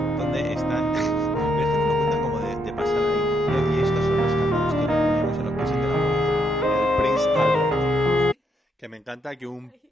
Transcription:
0.00 1.31 D#1 soft
0.00 1.31 D#2 medium
0.00 0.96 G#3 soft
0.00 0.41 C4 soft
0.00 0.21 D#4 medium
0.19 0.54 D4 medium
0.19 0.78 F4 soft
0.55 1.20 C4 soft
0.55 1.36 D#4 medium
0.96 1.36 G#3 soft
1.35 3.45 D2 medium
1.35 2.51 A#4 medium
1.73 2.28 G#3 soft
2.07 2.64 A#3 soft
2.42 3.00 F4 soft
2.78 3.35 A#3 medium
2.78 3.49 G#4 medium
3.14 3.49 G#3 soft
3.47 5.54 D#1 medium
3.47 5.55 D#2 medium
3.47 4.54 G4 medium
3.83 4.40 G3 soft
4.18 4.75 A#3 medium
4.52 5.09 D#4 medium
4.52 4.73 F4 medium
4.72 4.87 D4 medium
4.88 5.45 A#3 medium
4.88 5.23 D#4 medium
5.24 5.59 G3 medium
5.56 7.66 C2 medium
5.56 6.64 G#4 medium
5.94 6.49 D#3 medium
6.28 6.85 G#3 medium
6.62 7.20 D#4 medium
6.62 7.18 C5 medium
6.98 7.56 G#3 medium
7.16 7.37 D5 medium
7.35 7.70 D#3 medium
7.35 7.57 C5 loud
7.55 7.71 A#4 medium
7.71 8.33 C2 medium
7.71 8.33 G#4 medium
8.06 8.33 F3 medium

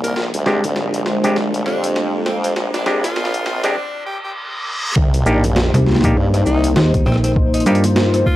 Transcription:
0.00 0.14 C2 loud
0.00 0.13 A#3 medium
0.00 0.12 D#4 medium
0.00 0.12 G4 medium
0.00 0.23 A#4 medium
0.00 0.14 D5 medium
0.00 riser medium
0.04 closed hi-hat medium
0.16 0.31 A#1 medium
0.16 3.73 G#3 medium
0.16 3.72 D4 medium
0.16 3.72 G4 medium
0.16 3.72 C5 medium
0.16 snare medium
0.34 0.61 D2 medium
0.34 closed hi-hat medium
0.46 0.64 G#3 medium
0.46 0.64 C4 medium
0.46 0.64 D4 medium
0.46 0.64 G4 medium
0.46 snare medium
0.64 0.74 D2 medium
0.64 closed hi-hat medium
0.76 1.64 A#1 medium
0.76 snare medium
0.94 closed hi-hat medium
1.06 snare medium
1.24 1.37 G#3 medium
1.24 1.37 C4 medium
1.24 1.37 D4 medium
1.24 1.37 G4 medium
1.24 closed hi-hat medium
1.36 snare medium
1.54 closed hi-hat soft
1.66 2.54 F2 loud
1.66 1.87 D4 medium
1.66 snare medium
1.84 closed hi-hat medium
1.96 snare medium
2.26 2.37 C4 medium
2.26 snare medium
2.44 2.52 C4 medium
2.44 closed hi-hat medium
2.56 2.71 A#1 loud
2.56 snare medium
2.74 3.14 A#1 loud
2.74 2.82 D4 medium
2.74 snare medium
2.74 closed hi-hat medium
2.86 3.04 G#3 medium
2.86 3.04 C4 medium
2.86 3.04 D4 medium
2.86 2.98 D4 medium
2.86 3.04 G4 medium
2.86 snare medium
3.04 3.60 F4 loud
3.04 snare medium
3.04 closed hi-hat medium
3.16 3.76 A#1 loud
3.16 snare loud
3.25 snare medium
3.34 closed hi-hat medium
3.46 snare medium
3.64 3.76 G#3 medium
3.64 3.76 C4 medium
3.64 4.04 D4 medium
3.64 3.76 D4 medium
3.64 3.76 G4 medium
3.64 snare medium
3.64 closed hi-hat medium
3.76 reverse cymbal medium
4.06 4.18 G4 medium
4.24 4.32 G4 medium
4.96 5.24 C2 medium
4.96 8.36 A#3 medium
4.96 8.36 D#4 medium
4.96 7.34 G4 medium
4.96 8.36 C5 loud
4.96 kick loud
4.96 sub drop medium
5.14 closed hi-hat medium
5.26 5.71 A#1 loud
5.26 5.44 A#3 medium
5.26 5.44 D4 medium
5.26 5.44 D#4 medium
5.26 5.44 G4 medium
5.26 shaker medium
5.44 closed hi-hat medium
5.56 snare loud
5.74 6.01 C2 medium
5.74 cross-stick soft
5.74 closed hi-hat medium
5.87 snare soft
5.90 snare soft
5.92 snare soft
5.95 snare soft
6.01 6.14 A#1 loud
6.01 6.17 A#3 medium
6.01 6.17 D4 medium
6.01 6.17 D#4 medium
6.01 6.17 G4 medium
6.01 kick loud
6.01 snare medium
6.01 closed hi-hat medium
6.16 6.44 G2 loud
6.34 cross-stick soft
6.34 closed hi-hat soft
6.46 6.74 C2 loud
6.46 6.67 D#4 medium
6.46 shaker medium
6.64 closed hi-hat medium
6.76 7.04 D#2 loud
6.76 snare loud
6.94 kick loud
6.94 closed hi-hat soft
7.06 7.64 A#1 medium
7.06 7.18 C4 medium
7.06 cross-stick medium
7.12 cross-stick soft
7.16 cross-stick soft
7.24 7.32 C4 medium
7.24 cross-stick soft
7.24 closed hi-hat medium
7.26 cross-stick soft
7.32 cross-stick soft
7.36 8.36 F4 medium
7.36 kick loud
7.54 7.62 D#4 medium
7.54 closed hi-hat medium
7.60 closed hi-hat soft
7.66 8.24 G2 loud
7.66 7.84 A#3 medium
7.66 7.84 D4 medium
7.66 7.78 D#4 medium
7.66 7.84 D#4 medium
7.66 7.84 G4 medium
7.66 closed hi-hat soft
7.66 shaker medium
7.75 closed hi-hat soft
7.84 closed hi-hat medium
7.96 snare loud
8.14 cross-stick soft
8.14 closed hi-hat medium
8.26 8.36 F4 medium
8.26 kick medium

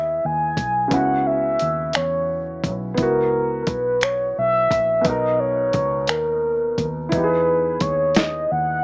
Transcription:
0.00 0.19 D#2 medium
0.00 0.87 B3 soft
0.00 0.86 E4 medium
0.00 0.90 G#4 medium
0.00 0.27 E5 medium
0.25 0.55 D#2 medium
0.25 0.93 G#5 medium
0.57 0.89 B1 medium
0.57 kick medium
0.57 closed hi-hat medium
0.88 2.93 C#3 medium
0.88 2.93 B3 soft
0.88 2.94 C#4 medium
0.88 kick loud
0.88 closed hi-hat medium
0.92 1.57 C#2 loud
0.92 2.96 E4 medium
0.92 2.97 F#4 medium
0.92 1.28 F#5 medium
1.26 1.97 E5 loud
1.59 1.92 D#2 medium
1.59 closed hi-hat medium
1.93 2.66 E2 medium
1.93 2.73 C#5 medium
1.93 finger snap loud
1.93 closed hi-hat medium
2.64 2.95 B1 medium
2.64 kick medium
2.64 closed hi-hat medium
2.95 4.99 B3 medium
2.95 5.01 E4 soft
2.95 kick loud
2.95 closed hi-hat medium
2.99 3.64 C#2 medium
2.99 5.03 F#4 medium
2.99 3.63 A#4 medium
3.63 3.70 A#4 medium
3.67 4.33 B1 medium
3.67 4.05 B4 medium
3.67 kick medium
3.67 closed hi-hat medium
4.01 4.37 C#5 medium
4.01 finger snap loud
4.01 closed hi-hat medium
4.38 4.68 B1 medium
4.38 5.08 E5 medium
4.71 5.02 A#1 medium
4.71 kick medium
4.71 closed hi-hat medium
5.01 7.06 B2 medium
5.01 7.08 B3 medium
5.01 kick loud
5.01 closed hi-hat medium
5.06 5.71 B1 medium
5.06 7.09 D#4 medium
5.06 7.10 A#4 medium
5.06 5.41 D#5 medium
5.40 6.11 C#5 medium
5.73 6.10 C#2 medium
5.73 kick medium
5.73 closed hi-hat medium
6.07 6.74 D#2 medium
6.07 6.86 A#4 medium
6.07 finger snap loud
6.07 closed hi-hat medium
6.78 7.09 D#2 medium
6.78 kick medium
6.78 closed hi-hat medium
7.09 7.77 E2 loud
7.09 8.84 B3 medium
7.09 8.84 E4 medium
7.09 7.83 B4 loud
7.09 kick loud
7.09 closed hi-hat medium
7.14 8.84 D#4 medium
7.14 7.21 G4 soft
7.24 8.84 G#4 medium
7.81 8.47 D#2 medium
7.81 8.18 C#5 medium
7.81 kick medium
7.81 closed hi-hat medium
8.15 8.53 D#5 medium
8.15 snare loud
8.15 closed hi-hat medium
8.52 8.82 D#2 medium
8.52 8.84 F#5 loud

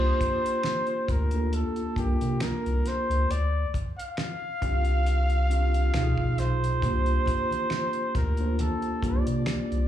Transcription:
0.00 0.12 C2 loud
0.00 1.23 A#3 medium
0.00 1.23 D4 medium
0.00 1.23 F4 medium
0.00 1.24 G4 medium
0.00 1.12 C5 loud
0.21 kick medium
0.21 closed hi-hat medium
0.46 closed hi-hat soft
0.63 finger snap medium
0.63 snare medium
0.63 closed hi-hat medium
0.87 closed hi-hat soft
1.08 1.64 D2 medium
1.08 1.56 A#4 medium
1.08 kick medium
1.08 closed hi-hat medium
1.31 1.93 A#3 medium
1.31 1.94 D4 medium
1.31 1.94 F4 medium
1.31 1.94 A4 medium
1.31 closed hi-hat soft
1.53 2.00 A4 medium
1.53 closed hi-hat medium
1.76 closed hi-hat soft
1.96 2.16 C2 medium
1.96 3.29 A#3 medium
1.96 3.29 D4 medium
1.96 3.30 F4 medium
1.96 2.44 G4 medium
1.96 3.30 A#4 medium
1.96 kick medium
1.96 closed hi-hat medium
2.21 2.38 C3 medium
2.21 closed hi-hat soft
2.40 2.51 C2 soft
2.40 2.89 A#4 medium
2.40 finger snap medium
2.40 snare loud
2.40 closed hi-hat medium
2.66 2.82 C2 medium
2.66 closed hi-hat soft
2.86 3.32 C5 medium
2.86 snare soft
2.86 closed hi-hat soft
3.09 3.26 C#2 medium
3.09 closed hi-hat soft
3.30 3.65 D2 medium
3.30 3.69 D5 loud
3.30 closed hi-hat medium
3.74 kick medium
3.74 closed hi-hat medium
3.99 6.41 F5 loud
3.99 closed hi-hat soft
4.17 finger snap medium
4.17 snare medium
4.17 closed hi-hat medium
4.61 5.90 C2 medium
4.61 5.45 C4 medium
4.61 5.45 D4 medium
4.61 5.45 F4 medium
4.61 5.46 G4 medium
4.61 kick medium
4.61 closed hi-hat medium
4.85 closed hi-hat soft
5.06 closed hi-hat medium
5.30 closed hi-hat soft
5.50 5.94 C4 medium
5.50 5.94 D4 medium
5.50 5.94 F4 medium
5.50 5.95 G4 medium
5.50 closed hi-hat medium
5.74 closed hi-hat soft
5.94 6.14 C#2 medium
5.94 6.78 B2 medium
5.94 6.78 D#4 medium
5.94 6.78 F4 medium
5.94 6.02 G4 medium
5.94 finger snap medium
5.94 snare loud
5.94 closed hi-hat medium
6.03 6.82 G#4 loud
6.18 6.34 A#1 medium
6.18 kick medium
6.38 6.75 B1 medium
6.38 8.18 C5 loud
6.38 snare soft
6.38 closed hi-hat soft
6.64 closed hi-hat soft
6.82 7.18 C2 medium
6.82 8.29 A#3 medium
6.82 8.29 D4 medium
6.82 8.29 F4 medium
6.82 8.30 G4 medium
6.82 kick loud
6.82 closed hi-hat medium
6.82 low conga soft
7.06 closed hi-hat soft
7.26 kick medium
7.26 closed hi-hat medium
7.26 muted conga soft
7.26 high conga medium
7.51 closed hi-hat soft
7.51 high conga medium
7.70 finger snap medium
7.70 snare medium
7.70 closed hi-hat medium
7.93 closed hi-hat soft
8.15 8.70 D2 medium
8.15 8.62 A#4 medium
8.15 kick medium
8.15 snare soft
8.15 closed hi-hat medium
8.15 muted conga soft
8.15 low conga medium
8.37 9.00 A#3 medium
8.37 9.00 D4 medium
8.37 9.00 F4 medium
8.37 9.01 C5 medium
8.37 closed hi-hat soft
8.59 9.06 A4 medium
8.59 closed hi-hat medium
8.59 muted conga soft
8.59 high conga medium
8.82 closed hi-hat soft
9.03 9.22 C2 medium
9.03 9.87 A#3 medium
9.03 9.87 D4 medium
9.03 9.87 F4 medium
9.03 9.87 G4 medium
9.03 9.87 D5 medium
9.03 kick medium
9.03 closed hi-hat medium
9.03 muted conga soft
9.03 high conga soft
9.27 9.43 C3 medium
9.27 closed hi-hat soft
9.46 9.57 C2 soft
9.46 finger snap medium
9.46 snare loud
9.46 closed hi-hat medium
9.46 muted conga soft
9.46 high conga soft
9.72 9.87 C2 medium
9.72 closed hi-hat soft

